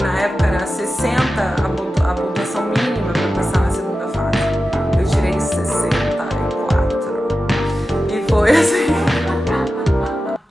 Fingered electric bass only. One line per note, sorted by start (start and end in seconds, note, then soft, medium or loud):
0.00 0.15 C2 loud
0.39 0.55 D2 medium
0.99 1.51 D2 medium
1.58 1.73 C2 loud
2.96 3.11 A1 medium
3.15 3.37 G2 medium
3.35 3.51 A1 medium
3.55 3.71 G1 medium
4.14 4.67 G1 medium
4.73 5.13 F1 loud
5.13 5.44 D2 medium
5.52 5.72 F2 medium
5.72 5.88 A#1 medium
5.92 6.07 G1 medium
6.31 6.47 G1 loud
6.71 6.86 G1 loud
7.30 7.82 G1 medium
7.89 8.05 F1 loud
8.29 8.44 F2 medium
8.49 8.64 G2 medium
8.88 9.48 E2 medium
9.47 9.63 C2 medium
9.86 10.02 C2 loud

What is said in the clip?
na época era 60 a, pontu, a pontuação mínima para passar na segunda fase. Eu tirei 64. E foi assim.